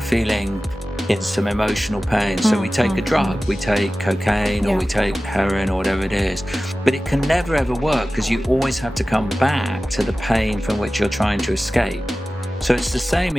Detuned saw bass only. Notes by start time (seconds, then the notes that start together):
Already playing: C#2
0.12 C#2
0.47 G#1
0.64 F#1
0.99 F#2
1.51 F#1
2.11 F1
2.38 F#2
2.90 G#1
3.42 F#1
3.76 F#2
5.15 C#2
5.67 C#2
6.02 G#1
6.19 F#1
6.54 F#2
8.45 F#1
8.62 G#1
8.97 F#1
9.31 F#2
10.70 C#2
11.22 C#2
11.57 G#1
11.74 F#1
12.09 F#2